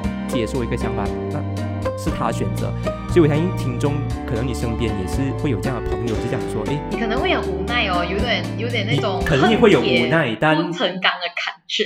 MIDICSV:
0, 0, Header, 1, 6, 480
1, 0, Start_track
1, 0, Tempo, 509338
1, 34, Time_signature, 4, 2, 24, 8
1, 9579, End_track
2, 0, Start_track
2, 0, Title_t, "String section"
2, 0, Program_c, 0, 48
2, 0, Note_on_c, 0, 70, 83
2, 0, Note_on_c, 0, 72, 66
2, 0, Note_on_c, 0, 79, 70
2, 0, Note_on_c, 0, 84, 76
2, 1914, Note_off_c, 0, 79, 0
2, 1914, Note_off_c, 0, 84, 0
2, 1915, Note_off_c, 0, 70, 0
2, 1947, Note_on_c, 0, 79, 68
2, 1948, Note_on_c, 0, 86, 90
2, 1953, Note_on_c, 0, 70, 79
2, 3832, Note_off_c, 0, 72, 0
2, 3848, Note_off_c, 0, 79, 0
2, 3849, Note_off_c, 0, 86, 0
2, 3851, Note_off_c, 0, 70, 0
2, 3871, Note_on_c, 0, 78, 66
2, 3872, Note_on_c, 0, 69, 84
2, 3875, Note_on_c, 0, 74, 69
2, 3875, Note_on_c, 0, 84, 89
2, 5771, Note_off_c, 0, 69, 0
2, 5771, Note_off_c, 0, 78, 0
2, 5773, Note_off_c, 0, 74, 0
2, 5773, Note_off_c, 0, 84, 0
2, 9579, End_track
3, 0, Start_track
3, 0, Title_t, "Hollow-body jazz guitar"
3, 0, Program_c, 1, 26
3, 0, Note_on_c, 1, 70, 73
3, 259, Note_off_c, 1, 70, 0
3, 311, Note_on_c, 1, 72, 84
3, 739, Note_off_c, 1, 72, 0
3, 789, Note_on_c, 1, 67, 68
3, 1218, Note_off_c, 1, 67, 0
3, 1750, Note_on_c, 1, 72, 90
3, 1964, Note_off_c, 1, 72, 0
3, 1995, Note_on_c, 1, 74, 77
3, 2655, Note_off_c, 1, 74, 0
3, 2701, Note_on_c, 1, 75, 106
3, 3133, Note_off_c, 1, 75, 0
3, 3175, Note_on_c, 1, 70, 94
3, 3610, Note_off_c, 1, 70, 0
3, 5341, Note_on_c, 1, 66, 68
3, 5565, Note_off_c, 1, 66, 0
3, 5576, Note_on_c, 1, 66, 76
3, 5807, Note_off_c, 1, 66, 0
3, 5811, Note_on_c, 1, 67, 83
3, 6291, Note_off_c, 1, 67, 0
3, 6294, Note_on_c, 1, 69, 86
3, 6529, Note_off_c, 1, 69, 0
3, 6533, Note_on_c, 1, 67, 87
3, 7204, Note_off_c, 1, 67, 0
3, 7491, Note_on_c, 1, 64, 69
3, 8179, Note_off_c, 1, 64, 0
3, 8179, Note_on_c, 1, 62, 69
3, 8458, Note_off_c, 1, 62, 0
3, 8462, Note_on_c, 1, 67, 99
3, 8895, Note_off_c, 1, 67, 0
3, 9175, Note_on_c, 1, 67, 67
3, 9534, Note_off_c, 1, 67, 0
3, 9534, Note_on_c, 1, 66, 67
3, 9579, Note_off_c, 1, 66, 0
3, 9579, End_track
4, 0, Start_track
4, 0, Title_t, "Nylon-string guitar"
4, 0, Program_c, 2, 24
4, 34, Note_on_c, 2, 48, 66
4, 37, Note_on_c, 2, 55, 63
4, 43, Note_on_c, 2, 58, 65
4, 44, Note_on_c, 2, 63, 63
4, 716, Note_off_c, 2, 55, 0
4, 717, Note_off_c, 2, 58, 0
4, 720, Note_off_c, 2, 63, 0
4, 759, Note_on_c, 2, 55, 66
4, 764, Note_on_c, 2, 58, 61
4, 769, Note_on_c, 2, 63, 71
4, 970, Note_off_c, 2, 48, 0
4, 997, Note_on_c, 2, 43, 59
4, 1437, Note_off_c, 2, 55, 0
4, 1440, Note_off_c, 2, 58, 0
4, 1441, Note_off_c, 2, 63, 0
4, 1476, Note_on_c, 2, 55, 57
4, 1481, Note_on_c, 2, 58, 62
4, 1485, Note_on_c, 2, 63, 65
4, 1783, Note_off_c, 2, 55, 0
4, 1785, Note_off_c, 2, 58, 0
4, 1788, Note_off_c, 2, 63, 0
4, 1930, Note_off_c, 2, 43, 0
4, 1949, Note_on_c, 2, 46, 68
4, 1954, Note_on_c, 2, 55, 56
4, 1955, Note_on_c, 2, 62, 60
4, 1962, Note_on_c, 2, 63, 71
4, 2428, Note_off_c, 2, 55, 0
4, 2431, Note_off_c, 2, 62, 0
4, 2432, Note_off_c, 2, 63, 0
4, 2675, Note_on_c, 2, 55, 69
4, 2686, Note_on_c, 2, 63, 72
4, 2886, Note_off_c, 2, 46, 0
4, 2912, Note_on_c, 2, 46, 54
4, 3114, Note_off_c, 2, 55, 0
4, 3119, Note_off_c, 2, 63, 0
4, 3149, Note_on_c, 2, 55, 66
4, 3156, Note_on_c, 2, 62, 63
4, 3160, Note_on_c, 2, 63, 76
4, 3591, Note_off_c, 2, 55, 0
4, 3594, Note_off_c, 2, 62, 0
4, 3597, Note_off_c, 2, 63, 0
4, 3630, Note_on_c, 2, 57, 60
4, 3635, Note_on_c, 2, 60, 56
4, 3640, Note_on_c, 2, 66, 65
4, 3846, Note_off_c, 2, 46, 0
4, 3870, Note_on_c, 2, 50, 60
4, 4551, Note_off_c, 2, 57, 0
4, 4553, Note_off_c, 2, 60, 0
4, 4556, Note_off_c, 2, 66, 0
4, 4598, Note_on_c, 2, 57, 65
4, 4603, Note_on_c, 2, 60, 72
4, 4607, Note_on_c, 2, 66, 72
4, 4805, Note_off_c, 2, 50, 0
4, 4825, Note_on_c, 2, 45, 58
4, 5275, Note_off_c, 2, 57, 0
4, 5278, Note_off_c, 2, 60, 0
4, 5279, Note_off_c, 2, 66, 0
4, 5311, Note_on_c, 2, 57, 71
4, 5316, Note_on_c, 2, 60, 58
4, 5321, Note_on_c, 2, 66, 70
4, 5752, Note_off_c, 2, 57, 0
4, 5755, Note_off_c, 2, 60, 0
4, 5756, Note_off_c, 2, 66, 0
4, 5763, Note_off_c, 2, 45, 0
4, 5786, Note_on_c, 2, 52, 62
4, 5790, Note_on_c, 2, 43, 52
4, 5793, Note_on_c, 2, 59, 51
4, 5795, Note_on_c, 2, 62, 64
4, 6097, Note_off_c, 2, 52, 0
4, 6100, Note_off_c, 2, 59, 0
4, 6101, Note_off_c, 2, 62, 0
4, 6276, Note_on_c, 2, 52, 55
4, 6282, Note_on_c, 2, 59, 59
4, 6283, Note_on_c, 2, 62, 59
4, 6726, Note_off_c, 2, 43, 0
4, 6763, Note_on_c, 2, 50, 52
4, 7195, Note_off_c, 2, 52, 0
4, 7198, Note_off_c, 2, 59, 0
4, 7198, Note_off_c, 2, 62, 0
4, 7235, Note_on_c, 2, 52, 55
4, 7240, Note_on_c, 2, 59, 53
4, 7244, Note_on_c, 2, 62, 61
4, 7693, Note_off_c, 2, 50, 0
4, 7694, Note_off_c, 2, 52, 0
4, 7696, Note_off_c, 2, 59, 0
4, 7698, Note_off_c, 2, 62, 0
4, 7711, Note_on_c, 2, 45, 61
4, 7711, Note_on_c, 2, 55, 54
4, 7716, Note_on_c, 2, 60, 63
4, 7719, Note_on_c, 2, 62, 61
4, 7912, Note_off_c, 2, 55, 0
4, 7915, Note_off_c, 2, 60, 0
4, 7917, Note_off_c, 2, 62, 0
4, 7949, Note_on_c, 2, 55, 54
4, 7955, Note_on_c, 2, 60, 55
4, 7955, Note_on_c, 2, 62, 49
4, 8633, Note_off_c, 2, 55, 0
4, 8635, Note_off_c, 2, 60, 0
4, 8635, Note_off_c, 2, 62, 0
4, 8648, Note_off_c, 2, 45, 0
4, 8668, Note_on_c, 2, 52, 45
4, 8673, Note_on_c, 2, 55, 51
4, 8674, Note_on_c, 2, 60, 49
4, 8678, Note_on_c, 2, 62, 66
4, 9318, Note_off_c, 2, 55, 0
4, 9318, Note_off_c, 2, 60, 0
4, 9321, Note_off_c, 2, 62, 0
4, 9579, Note_off_c, 2, 52, 0
4, 9579, End_track
5, 0, Start_track
5, 0, Title_t, "Upright bass"
5, 0, Program_c, 3, 32
5, 35, Note_on_c, 3, 36, 92
5, 955, Note_off_c, 3, 36, 0
5, 993, Note_on_c, 3, 43, 90
5, 1914, Note_off_c, 3, 43, 0
5, 1949, Note_on_c, 3, 34, 102
5, 2872, Note_off_c, 3, 34, 0
5, 2907, Note_on_c, 3, 34, 94
5, 3830, Note_off_c, 3, 34, 0
5, 3869, Note_on_c, 3, 38, 93
5, 4791, Note_off_c, 3, 38, 0
5, 4831, Note_on_c, 3, 33, 88
5, 5752, Note_off_c, 3, 33, 0
5, 5790, Note_on_c, 3, 31, 90
5, 6713, Note_off_c, 3, 31, 0
5, 6752, Note_on_c, 3, 38, 83
5, 7715, Note_on_c, 3, 33, 85
5, 7729, Note_off_c, 3, 38, 0
5, 8636, Note_off_c, 3, 33, 0
5, 8673, Note_on_c, 3, 40, 72
5, 9579, Note_off_c, 3, 40, 0
5, 9579, End_track
6, 0, Start_track
6, 0, Title_t, "Drums"
6, 33, Note_on_c, 9, 36, 64
6, 33, Note_on_c, 9, 42, 37
6, 127, Note_off_c, 9, 42, 0
6, 128, Note_off_c, 9, 36, 0
6, 273, Note_on_c, 9, 37, 62
6, 273, Note_on_c, 9, 42, 28
6, 367, Note_off_c, 9, 37, 0
6, 367, Note_off_c, 9, 42, 0
6, 514, Note_on_c, 9, 42, 50
6, 608, Note_off_c, 9, 42, 0
6, 752, Note_on_c, 9, 36, 23
6, 758, Note_on_c, 9, 42, 27
6, 846, Note_off_c, 9, 36, 0
6, 852, Note_off_c, 9, 42, 0
6, 992, Note_on_c, 9, 36, 58
6, 994, Note_on_c, 9, 37, 61
6, 994, Note_on_c, 9, 42, 42
6, 1086, Note_off_c, 9, 36, 0
6, 1088, Note_off_c, 9, 37, 0
6, 1088, Note_off_c, 9, 42, 0
6, 1231, Note_on_c, 9, 42, 28
6, 1326, Note_off_c, 9, 42, 0
6, 1475, Note_on_c, 9, 42, 49
6, 1569, Note_off_c, 9, 42, 0
6, 1711, Note_on_c, 9, 36, 24
6, 1714, Note_on_c, 9, 42, 30
6, 1806, Note_off_c, 9, 36, 0
6, 1808, Note_off_c, 9, 42, 0
6, 1949, Note_on_c, 9, 37, 54
6, 1949, Note_on_c, 9, 42, 42
6, 1950, Note_on_c, 9, 36, 61
6, 2043, Note_off_c, 9, 37, 0
6, 2043, Note_off_c, 9, 42, 0
6, 2044, Note_off_c, 9, 36, 0
6, 2191, Note_on_c, 9, 42, 26
6, 2285, Note_off_c, 9, 42, 0
6, 2426, Note_on_c, 9, 37, 71
6, 2426, Note_on_c, 9, 42, 49
6, 2520, Note_off_c, 9, 37, 0
6, 2520, Note_off_c, 9, 42, 0
6, 2668, Note_on_c, 9, 42, 29
6, 2669, Note_on_c, 9, 36, 22
6, 2762, Note_off_c, 9, 42, 0
6, 2763, Note_off_c, 9, 36, 0
6, 2907, Note_on_c, 9, 42, 36
6, 2908, Note_on_c, 9, 36, 61
6, 3002, Note_off_c, 9, 36, 0
6, 3002, Note_off_c, 9, 42, 0
6, 3147, Note_on_c, 9, 42, 24
6, 3241, Note_off_c, 9, 42, 0
6, 3385, Note_on_c, 9, 37, 62
6, 3385, Note_on_c, 9, 42, 51
6, 3479, Note_off_c, 9, 37, 0
6, 3479, Note_off_c, 9, 42, 0
6, 3627, Note_on_c, 9, 42, 29
6, 3629, Note_on_c, 9, 36, 27
6, 3721, Note_off_c, 9, 42, 0
6, 3723, Note_off_c, 9, 36, 0
6, 3862, Note_on_c, 9, 42, 43
6, 3867, Note_on_c, 9, 36, 59
6, 3956, Note_off_c, 9, 42, 0
6, 3961, Note_off_c, 9, 36, 0
6, 4103, Note_on_c, 9, 37, 60
6, 4103, Note_on_c, 9, 42, 30
6, 4197, Note_off_c, 9, 37, 0
6, 4197, Note_off_c, 9, 42, 0
6, 4349, Note_on_c, 9, 42, 46
6, 4443, Note_off_c, 9, 42, 0
6, 4589, Note_on_c, 9, 36, 22
6, 4592, Note_on_c, 9, 42, 28
6, 4683, Note_off_c, 9, 36, 0
6, 4686, Note_off_c, 9, 42, 0
6, 4829, Note_on_c, 9, 36, 59
6, 4831, Note_on_c, 9, 37, 60
6, 4831, Note_on_c, 9, 42, 42
6, 4924, Note_off_c, 9, 36, 0
6, 4925, Note_off_c, 9, 37, 0
6, 4925, Note_off_c, 9, 42, 0
6, 5074, Note_on_c, 9, 42, 29
6, 5168, Note_off_c, 9, 42, 0
6, 5313, Note_on_c, 9, 42, 52
6, 5407, Note_off_c, 9, 42, 0
6, 5551, Note_on_c, 9, 36, 43
6, 5645, Note_off_c, 9, 36, 0
6, 5715, Note_on_c, 9, 38, 65
6, 5790, Note_on_c, 9, 36, 53
6, 5790, Note_on_c, 9, 37, 49
6, 5790, Note_on_c, 9, 49, 54
6, 5809, Note_off_c, 9, 38, 0
6, 5884, Note_off_c, 9, 36, 0
6, 5884, Note_off_c, 9, 37, 0
6, 5884, Note_off_c, 9, 49, 0
6, 6034, Note_on_c, 9, 42, 40
6, 6128, Note_off_c, 9, 42, 0
6, 6272, Note_on_c, 9, 37, 55
6, 6272, Note_on_c, 9, 42, 39
6, 6367, Note_off_c, 9, 37, 0
6, 6367, Note_off_c, 9, 42, 0
6, 6514, Note_on_c, 9, 42, 35
6, 6609, Note_off_c, 9, 42, 0
6, 6753, Note_on_c, 9, 36, 52
6, 6754, Note_on_c, 9, 42, 45
6, 6847, Note_off_c, 9, 36, 0
6, 6849, Note_off_c, 9, 42, 0
6, 6999, Note_on_c, 9, 42, 36
6, 7093, Note_off_c, 9, 42, 0
6, 7233, Note_on_c, 9, 37, 58
6, 7233, Note_on_c, 9, 42, 40
6, 7327, Note_off_c, 9, 37, 0
6, 7327, Note_off_c, 9, 42, 0
6, 7475, Note_on_c, 9, 42, 42
6, 7569, Note_off_c, 9, 42, 0
6, 7714, Note_on_c, 9, 36, 51
6, 7717, Note_on_c, 9, 42, 52
6, 7809, Note_off_c, 9, 36, 0
6, 7811, Note_off_c, 9, 42, 0
6, 7952, Note_on_c, 9, 37, 55
6, 7952, Note_on_c, 9, 42, 42
6, 8046, Note_off_c, 9, 37, 0
6, 8046, Note_off_c, 9, 42, 0
6, 8195, Note_on_c, 9, 42, 41
6, 8289, Note_off_c, 9, 42, 0
6, 8430, Note_on_c, 9, 42, 40
6, 8524, Note_off_c, 9, 42, 0
6, 8673, Note_on_c, 9, 36, 57
6, 8676, Note_on_c, 9, 37, 50
6, 8676, Note_on_c, 9, 42, 55
6, 8767, Note_off_c, 9, 36, 0
6, 8770, Note_off_c, 9, 37, 0
6, 8770, Note_off_c, 9, 42, 0
6, 8913, Note_on_c, 9, 42, 38
6, 9008, Note_off_c, 9, 42, 0
6, 9156, Note_on_c, 9, 42, 47
6, 9250, Note_off_c, 9, 42, 0
6, 9391, Note_on_c, 9, 42, 45
6, 9485, Note_off_c, 9, 42, 0
6, 9579, End_track
0, 0, End_of_file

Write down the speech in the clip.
接受一个想法，那是他选择。所以我相信听众可能你身边也是会有这样的朋友，就这样说，哎，你可能会很无奈哦，有点有点那种肯定会有无奈，但不成钢的感觉。